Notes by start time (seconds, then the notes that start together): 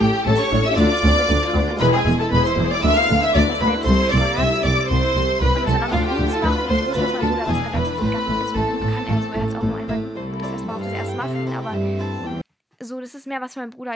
Already playing: A3 C#4 G4
0.00 A1 A2 G4 A4 G5
0.15 G4
0.25 A1 A2 A4 A5
0.37 G4 C#5 C#6
0.51 A1 A2 A4
0.64 G4 E5 E6
0.72 A3 D4 F4
0.76 D2 D4 D5 D6
0.92 F4
1.03 D2 D4
1.18 F4
1.29 D2 D4
1.44 F4
1.54 D2 D4
1.70 F4
1.76 E2 G#3 B3 E4 B5
1.80 E1 E2 G#4 B4
1.92 E4 G#4 G#5
2.06 E1 E2 G#4
2.18 E4 A4 A5
2.31 E1 E2 G#4 B4 B5
2.44 E4 C5 C6
2.58 E1 E2 G#4
2.70 E4 D5 D6
2.79 G#3 B3 E4 E6
2.83 D2 D4 E5
2.94 E4 F5 F6
3.10 D2 D4
3.22 E4 E5 E6
3.33 D2 D4 D5 D6
3.50 E4
3.59 D2 D4 B4 B5
3.76 E4
3.83 C2 A3 E4 C5 C6
3.88 C2 C4
4.00 E4
4.11 C2 C4 D5 D6
4.26 E4
4.37 C2 C4 E5 E6
4.51 E4
4.63 C2 C4 D5 D6
4.76 E4
4.88 C2 C4 C5 C6
5.02 E4
5.15 C2 C4
5.29 E4
5.40 C2 C4 B4 B5
5.55 E4
5.66 C2 C4 A4 A5
5.81 E4
5.89 A3 D4 F4 F5
5.93 D2 D4
6.04 F4 G4 G5
6.18 D2 D4
6.31 F4 A4 A5
6.43 D2 D4 B4 B5
6.58 F4
6.69 D2 D4 C5 C6
6.83 F4
6.91 B3 D4 F4 B4
6.95 D2 B4 B5
7.08 F4
7.20 D2 D4 A4 A5
7.34 F4
7.44 B3 D4 E4 G#4
7.48 E1 E2 G#4 G#5
7.61 D4
7.74 E1 E2 E4 B4 B5
7.89 D4
7.97 A3 C4 E4 B4
8.02 A1 A2 A3 B4 B5
8.15 C4
8.28 A1 A2 A3
8.42 C4
8.54 A1 A2 A3 A4 A5
8.70 C4
8.82 A1 A2 A3
8.96 C4
9.08 A1 A2 A3
9.24 C4
9.35 A1 A2 A3
9.50 C4
9.61 A1 A2 A3
9.78 C4
9.89 A1 A2 A3 E5
10.04 C4
10.15 C2 A3 E4 A4 C5
10.42 C4 E4 D5
10.68 G2 C4 E5
10.81 F5
10.95 C4 E4
11.08 G5
11.20 C3 G4 E5
11.35 F5
11.47 C4 E4
11.62 G5
11.73 G2 C4 C5 E5
11.99 C4 E4 A5
12.24 E2 G3 C5 G5